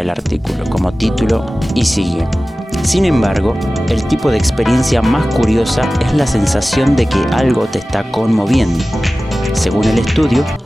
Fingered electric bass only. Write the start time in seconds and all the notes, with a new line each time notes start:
0.26 A1
0.66 G1
0.91 A1
1.55 G1
1.69 E2
2.07 F2
2.21 F1
2.72 D2
2.98 F1
3.50 F2
3.62 C2
3.76 F2
4.02 F1
4.28 D2
4.40 C2
4.79 G1
5.06 C2
5.69 G1
5.83 G2
6.21 C3
6.35 C2
6.87 D2
7.12 D2
8.54 A1
8.93 G1
9.19 A1
9.83 G1
9.97 E2
10.34 F2
10.48 F1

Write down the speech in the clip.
el artículo como título y sigue. Sin embargo, el tipo de experiencia más curiosa es la sensación de que algo te está conmoviendo. Según el estudio,